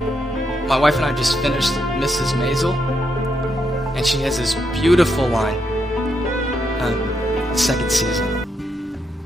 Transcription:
0.00 4.25 F1 medium
0.00 0.37 C4 medium
0.07 0.34 C4 medium
0.07 0.14 A4 medium
0.21 0.31 F5 medium
0.36 0.65 E4 medium
0.36 0.52 C5 medium
0.49 0.53 A5 medium
0.63 3.72 F4 medium
0.63 0.67 A4 medium
0.63 0.80 A4 medium
0.91 0.98 A4 medium
0.91 1.08 C5 medium
1.05 1.15 F5 medium
1.20 1.47 A3 medium
1.33 1.38 A5 medium
1.48 1.74 C4 medium
1.48 1.52 A4 medium
1.76 2.03 F4 medium
1.76 1.82 A4 medium
1.90 1.99 F5 medium
2.04 2.31 A4 medium
2.18 2.22 A5 medium
2.32 2.48 A3 medium
2.32 2.36 A4 medium
2.60 2.87 A3 medium
2.60 2.66 A4 medium
2.74 2.84 F5 medium
2.88 3.15 C4 medium
3.02 3.06 A5 medium
3.16 3.32 A3 medium
3.16 3.20 A4 medium
3.44 3.71 A3 medium
3.44 3.50 A4 medium
3.57 3.67 F5 medium
3.72 3.99 C5 medium
3.86 3.90 A5 medium
4.00 4.04 A4 medium
4.00 4.16 A4 medium
4.28 6.49 A1 medium
4.28 4.44 A3 medium
4.28 4.86 E4 medium
4.28 4.32 A4 medium
4.56 4.83 B3 medium
4.56 4.63 A4 loud
4.70 4.80 C5 medium
4.84 5.42 G4 medium
4.84 5.00 A4 medium
4.99 5.02 E5 medium
5.12 5.28 E4 medium
5.12 5.16 A4 medium
5.40 5.47 A4 medium
5.40 5.56 A4 medium
5.40 6.27 A4 medium
5.55 5.64 C5 medium
5.68 5.95 A3 medium
5.83 5.86 E5 medium
5.96 6.23 B3 medium
5.96 6.00 A4 medium
6.24 6.51 C4 medium
6.24 6.31 A4 medium
6.24 6.55 B4 loud
6.39 6.48 C5 medium
6.53 8.44 A1 loud
6.53 6.79 E4 medium
6.53 7.11 G4 medium
6.67 6.71 E5 medium
6.81 6.97 A3 medium
6.81 6.85 A4 medium
7.09 7.35 A3 medium
7.09 7.15 A4 medium
7.09 7.65 A4 medium
7.22 7.32 C5 medium
7.36 7.63 B3 medium
7.50 7.54 E5 medium
7.65 7.81 A3 medium
7.65 7.69 A4 medium
7.65 8.44 B4 medium
7.93 8.19 B3 medium
7.93 7.99 A4 medium
8.07 8.16 C5 medium
8.21 8.37 A4 medium
8.35 8.39 E5 medium

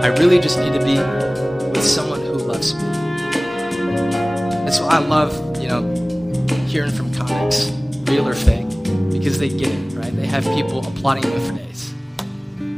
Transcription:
0.00 2.10 D#3 medium
0.00 2.10 C#4 medium
0.00 2.10 F#4 medium
0.00 0.19 C#5 loud
0.00 0.58 D#5 medium
0.00 closed hi-hat soft
0.00 maracas soft
0.04 0.18 C5 loud
0.16 0.58 C#5 loud
0.16 finger snap medium
0.16 snare loud
0.16 closed hi-hat medium
0.16 maracas medium
0.42 maracas soft
0.55 1.56 C#2 medium
0.55 1.13 A#3 medium
0.55 1.13 C#4 medium
0.55 1.14 F#4 medium
0.55 0.83 D#5 loud
0.55 kick medium
0.55 closed hi-hat medium
0.55 maracas soft
0.81 0.89 C#5 medium
0.81 closed hi-hat soft
0.81 maracas medium
0.95 1.21 G#3 medium
0.95 1.22 C#4 medium
0.95 1.22 F#4 medium
0.95 1.22 C5 loud
0.95 closed hi-hat medium
0.95 maracas medium
1.20 1.37 A#4 medium
1.20 kick medium
1.20 maracas soft
1.35 1.77 G#4 medium
1.35 closed hi-hat medium
1.60 closed hi-hat soft
1.60 maracas soft
1.75 1.95 G#3 medium
1.75 1.95 C#4 medium
1.75 2.16 F#4 medium
1.75 1.96 F#4 medium
1.75 finger snap medium
1.75 snare loud
1.75 closed hi-hat medium
1.75 maracas medium
2.00 maracas soft
2.14 2.41 A#4 medium
2.14 kick medium
2.14 closed hi-hat medium
2.38 2.77 G#4 medium
2.38 closed hi-hat soft
2.38 maracas medium
2.53 3.10 D#2 loud
2.53 5.26 C#3 medium
2.53 5.26 A#3 medium
2.53 5.26 F4 medium
2.53 kick loud
2.53 closed hi-hat medium
2.53 maracas medium
2.79 maracas soft
2.93 closed hi-hat medium
2.93 maracas medium
3.18 closed hi-hat soft
3.18 maracas soft
3.32 3.88 A#4 medium
3.32 finger snap medium
3.32 snare loud
3.32 closed hi-hat medium
3.32 maracas medium
3.59 maracas soft
3.71 4.72 F#2 medium
3.71 4.87 F#3 medium
3.71 4.87 C#4 medium
3.71 4.88 F4 medium
3.71 kick medium
3.71 closed hi-hat medium
3.71 maracas medium
3.88 4.14 C#5 medium
3.97 maracas medium
4.11 4.32 F#3 medium
4.11 4.33 C#4 medium
4.11 4.33 F4 medium
4.11 4.67 F5 loud
4.11 closed hi-hat medium
4.11 maracas medium
4.36 maracas soft
4.51 kick medium
4.51 closed hi-hat medium
4.67 5.20 D#5 medium
4.75 closed hi-hat soft
4.75 maracas soft
4.91 5.11 F#3 medium
4.91 5.11 C#4 medium
4.91 5.12 F4 medium
4.91 finger snap medium
4.91 snare loud
4.91 closed hi-hat medium
4.91 maracas medium
5.13 5.27 F2 medium
5.13 kick medium
5.13 maracas soft
5.19 5.55 A#4 medium
5.30 5.65 D#2 medium
5.30 closed hi-hat medium
5.54 kick loud
5.54 closed hi-hat soft
5.54 maracas medium
5.69 6.26 F2 medium
5.69 8.02 F3 medium
5.69 8.02 A#3 soft
5.69 8.03 D#4 medium
5.69 8.03 G#4 soft
5.69 kick loud
5.69 closed hi-hat medium
5.69 maracas medium
5.73 8.04 C5 medium
5.96 maracas soft
6.10 closed hi-hat soft
6.34 maracas soft
6.48 finger snap medium
6.48 snare loud
6.48 closed hi-hat medium
6.48 maracas medium
6.74 maracas soft
6.87 7.88 G#2 medium
6.87 kick medium
6.87 open hi-hat soft
6.87 maracas soft
7.13 closed hi-hat soft
7.13 maracas soft
7.27 7.53 C4 medium
7.27 7.54 D#4 medium
7.27 7.54 G#4 medium
7.27 closed hi-hat medium
7.27 maracas medium
7.52 kick medium
7.52 maracas soft
7.67 kick medium
7.67 closed hi-hat medium
7.67 maracas soft
7.92 maracas soft
8.06 8.86 E2 loud
8.06 8.86 E3 medium
8.06 8.86 A3 medium
8.06 8.32 D4 medium
8.06 8.86 D4 medium
8.06 8.33 G4 medium
8.06 8.86 G4 medium
8.06 8.33 A4 medium
8.06 8.16 A#4 medium
8.06 finger snap medium
8.06 snare loud
8.06 closed hi-hat medium
8.06 maracas medium
8.15 8.90 B4 medium
8.32 maracas soft
8.46 kick medium
8.46 closed hi-hat medium
8.46 maracas soft
8.70 closed hi-hat soft
8.70 maracas soft
8.84 9.42 F#2 medium
8.84 11.59 D#3 medium
8.84 11.59 G#3 medium
8.84 11.59 C#4 medium
8.84 11.59 F#4 medium
8.84 kick loud
8.84 closed hi-hat medium
8.84 maracas medium
8.88 11.59 A#4 medium
9.11 maracas soft
9.25 closed hi-hat medium
9.50 maracas soft
9.63 finger snap medium
9.63 snare loud
9.63 closed hi-hat medium
9.63 maracas medium
9.90 maracas soft
10.03 11.03 F2 medium
10.03 kick medium
10.03 closed hi-hat medium
10.03 maracas soft
10.29 closed hi-hat soft
10.29 maracas soft
10.42 10.69 C#4 medium
10.42 10.69 F4 medium
10.42 10.70 A#4 medium
10.42 kick medium
10.42 closed hi-hat medium
10.42 maracas medium
10.69 maracas soft
10.83 kick medium
10.83 closed hi-hat medium
10.83 maracas soft
11.08 maracas soft
11.22 11.43 C#4 medium
11.22 11.43 F4 medium
11.22 11.43 A#4 medium
11.22 finger snap medium
11.22 snare loud
11.22 closed hi-hat medium
11.22 maracas medium
11.45 11.59 F#2 medium
11.45 kick medium
11.45 maracas soft

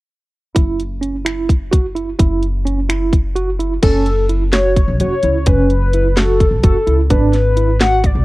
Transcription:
0.55 2.16 F#1 medium
0.55 0.81 E4 medium
0.55 kick medium
0.55 closed hi-hat medium
0.80 closed hi-hat soft
1.01 1.15 C#4 soft
1.01 closed hi-hat soft
1.25 1.52 E4 medium
1.25 finger snap medium
1.25 closed hi-hat medium
1.49 kick medium
1.49 closed hi-hat soft
1.71 1.85 F#4 medium
1.71 kick medium
1.71 closed hi-hat medium
1.95 2.08 E4 medium
1.95 closed hi-hat soft
2.19 3.80 F#1 medium
2.19 2.45 E4 medium
2.19 kick medium
2.19 closed hi-hat medium
2.43 closed hi-hat soft
2.65 2.79 C#4 medium
2.65 closed hi-hat medium
2.89 3.15 E4 medium
2.89 finger snap medium
2.89 closed hi-hat medium
3.13 kick medium
3.13 closed hi-hat soft
3.36 3.49 F#4 medium
3.36 closed hi-hat medium
3.59 3.73 E4 medium
3.59 closed hi-hat soft
3.82 4.89 F#1 medium
3.82 4.09 C#4 medium
3.82 4.26 A4 loud
3.82 kick medium
3.82 closed hi-hat medium
3.82 crash medium
4.06 closed hi-hat soft
4.29 4.43 E4 medium
4.29 closed hi-hat soft
4.53 4.79 F#4 medium
4.53 4.96 C#5 medium
4.53 snare medium
4.53 closed hi-hat medium
4.76 kick medium
4.76 closed hi-hat medium
4.88 4.97 B1 medium
5.00 5.09 F#1 medium
5.00 5.14 F#4 medium
5.00 5.49 C#5 medium
5.00 closed hi-hat medium
5.23 5.48 C#2 medium
5.23 5.37 E4 medium
5.23 closed hi-hat soft
5.46 6.52 F#1 medium
5.46 5.73 C#4 medium
5.46 6.19 B4 medium
5.46 kick medium
5.46 closed hi-hat medium
5.70 closed hi-hat soft
5.93 6.07 E4 medium
5.93 closed hi-hat medium
6.17 6.43 F#4 medium
6.17 6.63 A4 medium
6.17 snare medium
6.17 closed hi-hat medium
6.40 kick medium
6.40 closed hi-hat soft
6.51 6.60 B1 medium
6.63 6.73 F#1 medium
6.63 6.76 F#4 medium
6.63 6.96 A4 medium
6.63 kick medium
6.63 closed hi-hat medium
6.87 7.12 C#2 medium
6.87 7.00 E4 medium
6.87 closed hi-hat soft
7.10 8.17 G#1 medium
7.10 7.37 D4 medium
7.10 7.76 B4 medium
7.10 kick medium
7.10 closed hi-hat medium
7.33 snare soft
7.33 closed hi-hat soft
7.57 7.70 E4 medium
7.57 closed hi-hat medium
7.81 8.07 F#4 medium
7.81 8.07 F#5 loud
7.81 snare medium
7.81 closed hi-hat medium
8.04 8.24 D5 medium
8.04 kick medium
8.04 closed hi-hat soft
8.15 8.24 C#2 medium

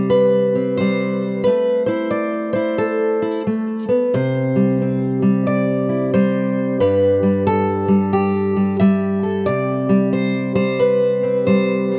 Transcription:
0.00 1.46 C3 medium
0.00 0.79 G3 medium
0.00 0.76 C5 medium
0.10 1.43 B4 medium
0.55 2.78 C4 soft
0.77 1.47 G3 medium
0.77 1.45 C5 medium
1.44 3.46 A3 medium
1.44 1.86 B4 medium
1.86 2.55 E4 medium
1.86 2.52 C5 medium
2.11 3.20 D5 medium
2.53 3.21 E4 medium
2.53 3.46 C5 medium
2.78 4.12 A4 medium
3.22 3.46 E4 soft
3.47 3.88 A3 medium
3.89 4.13 B3 medium
4.14 6.81 C3 medium
4.14 5.89 C5 medium
4.56 5.22 G3 medium
4.82 6.81 C4 soft
5.22 6.14 G3 medium
5.47 6.80 D5 medium
5.89 6.13 E4 soft
6.14 6.80 G3 medium
6.14 6.80 C5 medium
6.80 9.47 G2 medium
6.80 7.22 G3 soft
6.80 8.12 G4 medium
6.80 7.46 B4 medium
7.23 7.88 G3 medium
7.47 8.80 A4 medium
7.88 8.55 G3 medium
8.13 8.79 G4 medium
8.56 8.79 G3 soft
8.80 9.88 G3 medium
8.80 9.46 E5 loud
9.23 9.44 A4 medium
9.46 11.99 C3 medium
9.46 10.12 D5 loud
9.89 10.54 G3 medium
10.13 10.54 C5 medium
10.55 11.47 G3 medium
10.55 11.46 C5 medium
10.79 11.99 B4 medium
11.23 11.99 C4 soft
11.47 11.99 G3 medium
11.47 11.99 C5 medium

